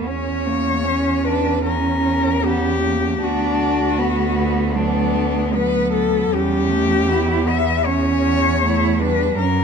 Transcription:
0.05 3.23 E2 medium
0.05 0.85 C#4 medium
0.05 0.48 C#4 medium
0.05 1.26 C#5 medium
0.47 0.86 A#3 medium
0.84 1.26 C#4 medium
0.84 3.17 C#4 medium
1.24 1.65 D4 medium
1.24 1.65 B4 medium
1.65 2.41 C#4 medium
1.65 2.46 A#4 medium
2.43 2.81 B3 medium
2.43 3.24 G4 medium
2.81 3.20 A#3 medium
3.19 6.31 D2 medium
3.19 3.60 B3 medium
3.19 4.00 D4 medium
3.19 4.79 F#4 medium
3.58 4.02 A3 medium
3.98 4.78 B3 medium
3.98 4.77 B3 medium
4.75 5.15 F#3 medium
4.75 5.56 B3 medium
4.75 5.55 D4 medium
5.14 5.56 A3 medium
5.54 6.33 F#3 medium
5.54 6.34 B3 medium
5.54 5.93 B4 medium
5.93 6.35 A4 medium
6.32 9.35 E2 medium
6.32 6.71 G3 medium
6.32 7.11 C#4 medium
6.32 7.50 G4 loud
6.69 7.08 A3 medium
7.09 7.88 B3 medium
7.09 7.47 E4 medium
7.47 7.88 B3 medium
7.47 7.87 E5 medium
7.85 8.63 C#4 medium
7.85 8.62 C#4 medium
7.85 9.01 C#5 medium
8.62 9.02 A3 medium
8.62 9.02 E4 medium
8.99 9.40 G3 medium
8.99 9.42 D4 medium
8.99 9.38 B4 medium
9.38 9.63 F#2 medium
9.38 9.63 F#3 medium
9.38 9.63 C#4 medium
9.38 9.63 A#4 medium

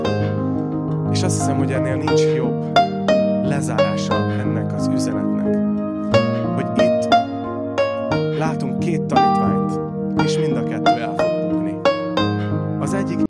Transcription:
0.00 2.03 D#3 medium
0.00 2.06 C4 medium
0.00 2.06 G#4 medium
0.04 1.04 G#2 medium
0.04 1.36 C5 medium
0.20 0.53 D#3 soft
0.38 1.39 C4 soft
0.55 0.86 D#3 soft
0.72 1.73 D#4 soft
0.88 1.22 D#3 medium
1.05 2.05 G#2 medium
1.23 1.56 D#3 soft
1.40 2.06 C4 medium
1.40 1.72 F5 medium
1.58 1.90 D#3 soft
1.74 2.07 D#4 soft
1.74 2.06 D#5 medium
1.92 2.07 D#3 soft
2.07 3.43 D#3 medium
2.07 4.09 G3 medium
2.07 4.09 D#4 medium
2.07 2.76 A#4 medium
2.07 4.09 A#4 medium
2.44 3.09 A#3 soft
2.76 4.07 G4 soft
2.76 3.08 F5 medium
3.08 4.08 A#3 soft
3.08 3.78 D#5 medium
3.45 4.09 D#3 medium
3.78 4.09 C#5 medium
4.11 6.07 G#2 medium
4.11 6.10 G#3 medium
4.11 6.09 D#4 medium
4.11 5.40 C5 medium
4.11 8.08 D#5 medium
4.45 5.74 D#3 soft
4.78 6.07 C4 medium
5.11 6.08 D#4 medium
5.45 6.10 G#4 medium
6.12 8.08 A#2 medium
6.12 8.10 A#3 medium
6.12 8.10 C#4 medium
6.12 6.75 C#5 medium
6.44 7.74 F3 soft
6.77 8.07 A#3 medium
6.77 7.11 D#5 medium
7.11 8.08 C#4 medium
7.11 7.77 F5 loud
7.44 8.09 F4 medium
7.78 8.12 C#5 medium
8.10 8.77 D#3 medium
8.10 10.13 G3 medium
8.10 13.26 D#4 medium
8.10 12.14 A#4 medium
8.10 8.75 A#4 medium
8.45 9.11 A#3 soft
8.79 9.45 D#3 soft
9.13 10.13 A#3 soft
9.13 9.88 G4 medium
9.46 10.13 D#3 medium
10.16 12.15 D#3 medium
10.16 12.17 F3 medium
10.16 10.88 A#4 medium
10.51 11.82 A#3 soft
10.84 11.49 D#4 soft
10.84 11.19 F5 medium
11.17 12.15 F4 soft
11.17 11.88 D#5 medium
11.50 12.16 D#4 medium
11.85 12.17 C#5 medium
12.17 13.26 G#2 medium
12.17 13.26 G#3 medium
12.17 13.26 C5 medium
12.51 13.26 D#3 soft
12.87 13.26 C4 medium
13.19 13.26 D#4 medium

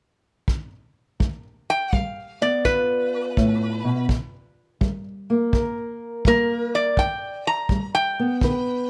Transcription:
0.48 kick medium
1.20 1.87 G2 medium
1.20 kick medium
1.70 1.93 G5 medium
1.93 2.60 G3 medium
1.93 2.40 F5 medium
1.93 kick medium
2.41 4.07 B3 soft
2.41 2.65 D5 medium
2.65 3.32 D3 soft
2.65 4.07 F4 soft
2.65 4.05 B4 medium
2.65 kick soft
3.37 3.84 A2 soft
3.37 kick medium
3.84 4.09 B2 soft
4.09 4.76 C3 medium
4.09 kick soft
4.81 5.48 G3 medium
4.81 kick medium
5.30 6.25 A#3 soft
5.52 6.20 G2 soft
5.52 6.95 A#4 medium
5.52 kick medium
6.25 6.93 G3 medium
6.25 6.98 A#3 soft
6.25 6.73 A#4 medium
6.25 kick medium
6.75 6.97 D5 medium
6.97 7.65 G2 medium
6.97 7.45 G5 medium
6.97 kick medium
7.47 7.93 A#5 medium
7.69 8.37 G3 medium
7.69 kick medium
7.95 8.89 G5 medium
8.19 8.89 B3 soft
8.41 8.89 D3 medium
8.41 8.89 B4 medium
8.41 kick medium

